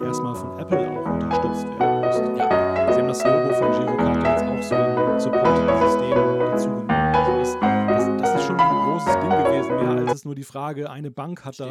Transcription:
Already playing: B4 B5
0.00 D#3 F#3 B3
0.34 F#2
0.70 D#3 F#3 B3 F#4 C#5
0.96 E4 B4
1.06 E2 G#3
1.31 B4 G#5
1.43 E3 G#3 B3
1.79 B2 D#4 A4 F#5
2.03 F#4 D#5
2.14 F#3 A3 B3
2.40 A4 F#5
2.50 F#2 F#4 D#5
2.76 G#4 E5
2.87 F#3 A3 B3 F#4 D#5
3.20 E5
3.24 B2 F#4 D#5
3.50 F#4 D#5
3.61 F#3 A3 B3 D#4 B4
3.87 B3 G#4
3.99 E2 G#3
4.25 G#4 E5
4.36 G#3 B3
4.71 B2 D#4 F#4 D#5
4.97 D#4 B4
5.07 A3 C4 D#4
5.33 F#4 D#5
5.45 E2 G#3 E4 B4
5.68 E4 C#5
5.80 G#3 B3 E4 B4
6.12 B2 C#5
6.16 E4 B4
6.40 D#4 B4
6.52 G#3 B3 E4
6.89 D#2
7.14 B4 G#5
7.26 F#3 B3 F#4
7.62 G#2 C4 C5 F#5
7.88 F#4 D#5
7.98 G#3 C4 F#4
8.23 A#4 F#5
8.35 C#3 F4
8.59 F5 B5
8.70 G#3 C#4 F4
9.06 F#2 A#3 C#5 A#5
9.31 A#4 F#5
9.44 F#3 C#4 E4 C#5
9.70 D#4 B4
9.81 B2 D#4
10.07 B4 G#5

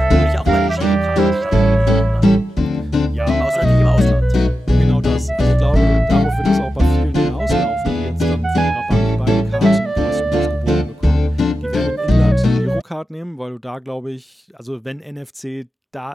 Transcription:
Already playing: E5
0.00 A4
0.10 D2 D3 F3 A3 C4 D4 F4 A4
0.45 E2 E3 G3 A#3 D4 E4 G4 A#4 F5
0.69 G4 E5
0.77 A#3 E4 C#5
0.81 E3 G3 D4 E4 G4 A#4 D5
1.16 E3 G3 A#3 D4 E4 G4 A#4 C5
1.39 E4 C#5
1.51 A1 E3 G3 C#4 E4 A4
1.87 E3 G3 C#4 E4 A4
2.22 E3 G3 C#4 E4 A4
2.57 D2 D3 F3 C4 D4 A4
2.92 D3 F3 C4 D4 A4
3.19 D5
3.27 D3 F3 C4 D4 A4 E5
3.62 B1 B2 F#3 A3 D#4 F#4 D#5
3.97 B2 F#3 A3 D#4 F#4 C#5
4.21 B4
4.34 B2 F#3 A3 D#4 F#4
4.68 B1 B2 E3 B3 D4 G#4
5.03 C#2 B2 E3 B3 D4 G#4
5.28 E5
5.39 B1 B2 E3 B3 D4 G#4 D5
5.74 A1 E3 G3 C#4 E4 A4 E5
6.09 A#1 E3 G3 C#4 E4 A4 F5
6.24 F#5
6.32 G5
6.43 C#2 E3 G3 C#4 E4 A4
6.79 D2 D3 F3 A3 C4 D4 F4 A4
7.14 C2 D3 F3 A3 C4 D4 F4 A4
7.39 E5
7.49 D2 D3 F3 A3 C4 D4 F4 A4 F5
7.85 E2 E3 B3 D4 G#4 B4
8.20 E3 B3 D4 G#4 B4
8.44 F#5
8.55 E3 B3 D4 G#4 B4 G#5
8.90 A1 E3 G3 C#4 E4 A4
9.27 E3 G3 C#4 E4 A4
9.53 C#5
9.61 E3 G3 C#4 E4 A4
9.65 E5
9.86 D5
9.96 D2 D3 F3 A3 C4 D4 F4 A4
10.32 D3 F3 A3 C4 D4 F4 A4
10.67 D3 F3 A3 C4 D4 F4 A4
11.03 D2 D3 F3 C4 D4 A4
11.38 D3 F3 C4 D4 A4
11.63 B4
11.73 D3 F3 C4 D4 A4 C5
11.98 D5
12.08 B1 B2 F#3 A3 D#4 F#4 D#5
12.32 C#5
12.43 B2 F#3 A3 D#4 F#4 A4
12.67 C#5

